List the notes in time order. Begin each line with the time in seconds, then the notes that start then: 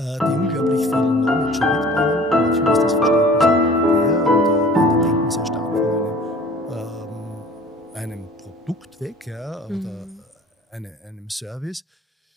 0.20 A1 E5 E6
0.58 A3 C4 A4
0.93 A3 C4 A4 E5 E6
1.27 D2 F5 F6
1.61 A3 D4 A4 G5 G6
1.97 A3 D4 A4 F5 F6
2.32 E2 E5 E6
2.66 A3 D4 E4 E5 E6
3.02 A3 D4 E4 D5 D6
3.41 E2 E5 E6
3.83 G#3 D4 E4
4.26 G#3 D4 E4 B4 B5
4.75 A1 E2 A5
5.71 E4 A4
5.76 C5